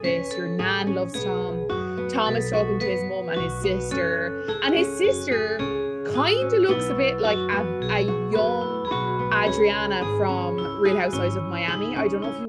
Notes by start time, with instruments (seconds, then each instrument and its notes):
0.03 upright bass C#2, nylon-string guitar C#4, vibraphone B4
0.31 vibraphone A4
0.59 upright bass A1, nylon-string guitar G#4
0.87 nylon-string guitar C#4
1.14 upright bass B1, nylon-string guitar B3, vibraphone G#4
1.69 upright bass F#2, nylon-string guitar F#4, vibraphone F#4, glockenspiel D#6
1.97 nylon-string guitar B3
2.25 upright bass B1, vibraphone A4, glockenspiel B6
2.53 nylon-string guitar F#4
2.80 upright bass F#2, nylon-string guitar B3, vibraphone B4
3.34 upright bass B1, vibraphone F#4, nylon-string guitar F#4
3.63 nylon-string guitar B3
3.91 upright bass F#1, nylon-string guitar C#4, vibraphone A4, glockenspiel F#6
4.48 upright bass C#2, vibraphone G#4, nylon-string guitar A4
4.76 nylon-string guitar C#4
5.04 upright bass F#1, vibraphone F#4
5.31 nylon-string guitar G#4, vibraphone A4
5.59 upright bass C#2, nylon-string guitar C#4, vibraphone G#4
6.14 upright bass A1, vibraphone F#4, nylon-string guitar G#4, glockenspiel E6
6.42 nylon-string guitar C#4
6.65 vibraphone D#4
6.69 upright bass B1, nylon-string guitar B3, vibraphone E4, glockenspiel A6
6.90 glockenspiel C#6
7.25 upright bass F#2, nylon-string guitar F#4, vibraphone F#4
7.52 nylon-string guitar B3
7.80 upright bass B1, vibraphone G#4
8.08 nylon-string guitar F#4
8.33 upright bass F#2, nylon-string guitar B3, vibraphone F#4, glockenspiel B5
8.61 vibraphone E4
8.85 vibraphone G#4, glockenspiel B5
8.91 upright bass B1, nylon-string guitar F#4, vibraphone F#4
9.19 nylon-string guitar B3
9.46 upright bass C#2, nylon-string guitar C#4, vibraphone G#4
10.01 upright bass G#1, nylon-string guitar G#4, vibraphone G#4
10.29 nylon-string guitar C#4
10.57 upright bass C#2, vibraphone E4
10.85 vibraphone F#4, nylon-string guitar G#4
11.12 upright bass G#1, nylon-string guitar C#4, vibraphone E4
11.68 upright bass C#2, vibraphone D#4, nylon-string guitar G#4
11.96 nylon-string guitar C#4
12.22 upright bass C#2, nylon-string guitar C#4, vibraphone E4